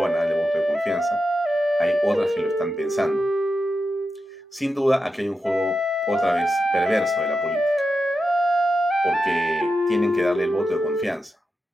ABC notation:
X:1
M:6/8
L:1/16
Q:3/8=43
K:Dm
V:1 name="Clarinet"
d3 e f2 d3 B A2 | G6 z6 | e3 f g2 e3 d ^c2 | f3 g a2 F3 G A2 |]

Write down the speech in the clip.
van a darle voto de confianza, hay otras que lo están pensando. Sin duda, aquí hay un juego otra vez perverso de la política, porque tienen que darle el voto de confianza